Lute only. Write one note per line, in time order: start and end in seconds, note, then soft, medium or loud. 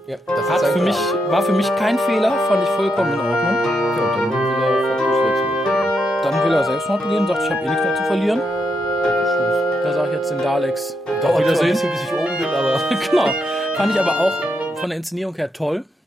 0.00 0.22 G#3 soft
0.00 0.23 C4 soft
0.00 0.23 G#4 soft
0.29 1.60 F3 medium
0.96 1.59 F4 medium
0.96 1.60 G#4 medium
1.63 2.94 G3 medium
2.30 2.93 D4 medium
2.30 2.94 G4 medium
2.97 4.27 A#2 medium
3.64 4.27 D3 medium
3.64 4.28 F4 medium
4.31 5.62 C3 medium
4.98 5.62 C4 medium
4.98 5.62 E4 medium
5.66 6.68 G3 medium
6.32 6.95 A#3 medium
6.32 6.96 G4 medium
7.00 8.32 D#3 medium
7.68 8.32 A#3 medium
7.68 8.32 G4 medium
8.35 10.71 F3 medium
9.03 9.68 C4 medium
9.03 9.68 F4 medium
9.03 9.68 G#4 medium
9.72 10.37 C4 medium
10.38 11.03 C4 medium
10.38 11.03 F4 medium
10.38 11.03 G#4 medium
11.06 12.38 F3 soft
11.06 12.38 C4 soft
11.06 12.38 F4 soft
11.06 12.38 G#4 soft
12.42 13.72 D#3 soft
12.42 13.72 G4 soft
12.42 13.73 A#4 soft
13.77 14.40 D3 soft
13.77 14.84 A#3 soft
13.77 14.84 F4 soft
13.77 14.84 A#4 soft
14.43 14.84 D#3 medium